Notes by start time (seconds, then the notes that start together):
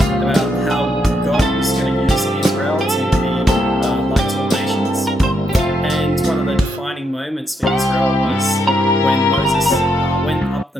Already playing: A#2 F3 A#3 C#4 F4 G4
0.00 C#2 F4, kick, closed hi-hat, tambourine
0.33 B1 D3 F3 B3 D4 F4 G4 G#4, snare, closed hi-hat, tambourine
0.42 G#4
0.70 G#4, closed hi-hat
1.04 A#1, kick, closed hi-hat
1.34 G#4 A4 E5
1.38 C2 C3 F3 C4 E4 F4 A4, kick, closed hi-hat, tambourine
1.74 snare, closed hi-hat, tambourine
2.09 G2 G4, kick, closed hi-hat, tambourine
2.43 C4 E4 F4 G4, snare, closed hi-hat, tambourine
2.79 A4, closed hi-hat
3.12 A#1, kick, closed hi-hat
3.47 C2 C3 G3 A#3 C4 E4 G4 A4, kick, closed hi-hat, tambourine
3.55 A#3
3.83 closed hi-hat, tambourine
4.16 G2 G4, kick, closed hi-hat, tambourine
4.50 A#3 C4 E4 G4 A4, snare, closed hi-hat, tambourine
4.85 closed hi-hat
5.07 A#4
5.20 G1 C5, kick, closed hi-hat
5.49 G4
5.53 F1 F3 C4 F4 A4 E5, kick, closed hi-hat, tambourine
5.59 F4
5.90 closed hi-hat, tambourine
6.24 C2, closed hi-hat, tambourine
6.59 kick, crash
7.62 C2 C3 C4 D#4 E4 G4 C5
7.67 E4 G5
8.32 G2 A4
8.67 C4 E4 G4 A#4 A#5
9.34 G1 C6
9.45 A#5
9.54 A5
9.66 A#5
9.70 F1 C4 F4 A4 C5
9.75 A5
10.41 C2